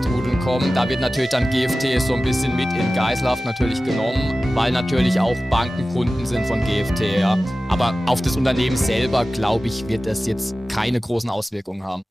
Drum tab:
HH |o---o---o---o---|o---o---o---o---|o---o---o---o---|o---o---o---o---|
SD |----o-------o---|----o-------o---|----------------|--------------oo|
FT |----------------|----------------|----------------|----------------|
BD |o-o-------o---o-|o---------o---o-|o---o---o---o---|o-o-----o---o---|

HH |o---------------|
SD |----------------|
FT |o---------------|
BD |o---------------|